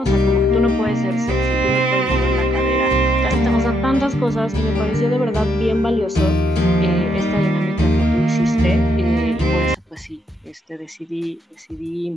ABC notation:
X:1
M:4/4
L:1/16
Q:"Swing 16ths" 1/4=74
K:Cdor
V:1 name="Vibraphone"
z16 | z8 B2 G2 G3 z | z16 |]
V:2 name="Steel-string acoustic guitar"
[C,G,B,EG]3 [B,EG]3 [G,B,EG] [B,EG]3 [G,B,EG]4 [G,B,EG]2 | [D,G,B,DG]3 [B,DG]3 [G,B,DG] [B,DG]3 [G,B,DG]4 [F,B,EG]2 | [E,F,B,EG]3 [B,EG]3 [F,B,EG] [B,EG]3 [F,B,EG]4 [F,B,EG]2 |]
V:3 name="Cello"
G,2 B,4 C6 C4 | B,2 G,2 G,8 z4 | F,2 G,4 B,6 B,2 C2 |]
V:4 name="Fingered electric bass" clef=bass
C,,4 C,2 C,,2 C,2 C,,4 C,,2 | D,,4 D,2 D,,2 D,2 D,,4 E,,2- | E,,4 E,2 E,,2 E,2 E,,4 D,,2 |]